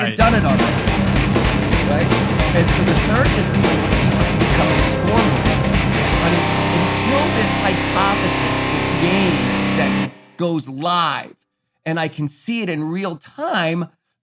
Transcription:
0.20 C1 C2 G2, kick, china
0.30 C1 C2 G2
0.49 C1 C2 G2
0.58 A#1 A#2 F3, snare, china
0.68 C1 C2 G2
0.78 C1 C2 G2
0.87 G#1 G#2 D#3, kick
0.97 C1 C2 G2, china
1.06 C1 C2 G2
1.16 C1 C2 G2, kick
1.25 C1 C2 G2
1.33 C1 C2 G2, snare, china
1.43 C#1 C#2 G#2, kick
1.53 C1 C2 G2
1.62 C1 C2 G2
1.71 C1 C2 G2, kick, china
1.81 C1 C2 G2
2.00 C1 C2 G2
2.10 A#1 A#2 F3, snare, china
2.20 C1 C2 G2
2.28 C1 C2 G2
2.39 G#1 G#2 D#3, kick
2.48 C1 C2 G2, china
2.58 C1 C2 G2
2.68 C1 C2 G2, kick
2.78 C1 C2 G2
2.87 C1 C2 G2, snare, china
2.97 C#1 C#2 G#2, kick
3.06 C1 C2 G2
3.15 C1 C2 G2
3.23 C1 C2 G2 G3 C4 D#4 C5, kick, china
3.34 C1 C2 G2
3.54 C1 C2 G2
3.62 A#1 A#2 F3, snare, china
3.72 C1 C2 G2
3.82 C1 C2 G2
3.90 G#1 G#2 D#3, kick
4.01 C1 C2 G2, china
4.11 C1 C2 G2
4.20 C1 C2 G2, kick
4.30 C1 C2 G2
4.39 D#1 D#2 A#2, snare, china
4.48 C1 C2 G2, kick
4.58 F#1 F#2 C#3
4.68 F1 F2 C3
4.79 C1 C2 G2, kick, china
4.87 C1 C2 G2
5.07 C1 C2 G2
5.16 A#1 A#2 F3, snare, china
5.26 C1 C2 G2
5.35 C1 C2 G2
5.45 G#1 G#2 D#3, kick
5.55 C1 C2 G2, china
5.64 C1 C2 G2
5.72 C1 C2 G2, kick
5.82 C1 C2 G2
5.92 D#1 D#2 A#2, snare
6.02 C1 C2 G2
6.10 C1 C2 G2 G3 C4 D#4 C5, kick, crash
6.14 C3

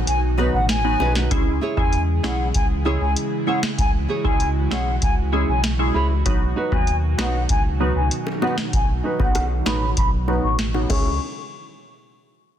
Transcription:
Already playing: B2 D#3 F#3 D#4 F#4
0.07 B1 G#5, closed hi-hat
0.38 F#3 B3 D#4 F#4 B4, high bongo
0.54 A1 F#5
0.69 G#5, snare, closed hi-hat
0.84 F#3 B3 D#4 F#4
1.00 B1 D#4 F#4 B4, high bongo, low bongo
1.15 D#4 F#4 B4, snare
1.31 C#2 C#3 E3 G#3 C#4 E4 G#4, kick, closed hi-hat
1.61 E4 G#4 C#5
1.77 E2 G#3 C#4 E4 G#4 G#5, kick
1.93 closed hi-hat
2.23 B1 G#3 C#4 E4 G#4 C#5 F#5, snare
2.54 C#2 G#5, kick, closed hi-hat
2.85 G#3 C#4 E4 G#4 C#5
3.01 C#2 G#5
3.16 closed hi-hat
3.47 G#3 C#4 E4 G#4 C#5 F#5
3.63 snare
3.78 C#2 F#4 G#5, kick, closed hi-hat
4.09 E4 G#4 C#5
4.24 C#2 G#3 C#4 E4 G#4 G#5, kick
4.40 closed hi-hat
4.70 B1 G#3 C#4 E4 G#4 C#5 F#5, snare
5.02 C#2 G#5, kick, closed hi-hat
5.32 G#3 C#4 E4 G#4 C#5
5.48 B1 G#5
5.64 snare, closed hi-hat
5.79 G#3 C#4 E4 G#4
5.94 C#2 E4 G#4 C#5 B5
6.10 muted nylon-string guitar stroke
6.26 B1 B2 D#3 F#3 B3 D#4 F#4, kick, closed hi-hat
6.56 D#4 F#4 B4
6.72 D#2 F#3 B3 D#4 F#4 G#5, kick
6.87 closed hi-hat
7.18 B1 F#3 B3 D#4 F#4 B4 F#5, snare, high bongo
7.49 C#2 G#5, kick, closed hi-hat
7.80 F#3 B3 D#4 F#4 B4
7.96 C#2 G#5
8.11 closed hi-hat
8.27 high bongo
8.42 F#3 B3 D#4 F#4 B4 F#5, high bongo, low bongo
8.58 snare
8.73 B1 G#5, kick, closed hi-hat
9.04 D#4 F#4 B4
9.19 B1 F#3 B3 D#4 F#4 F#5, kick, high bongo
9.35 cross-stick, closed hi-hat, high bongo
9.66 A1 F#3 B3 D#4 F#4 B4 B5, snare, high bongo
9.97 B1 B5, kick, closed hi-hat
10.27 F#3 B3 D#4 F#4 B4, high bongo
10.44 A1 C#6
10.59 snare, closed hi-hat
10.74 F#3 B3 D#4 F#4, high bongo
10.89 C#2 G#3 C#4 E4 G#4 C#5 C#6, kick, crash, high bongo

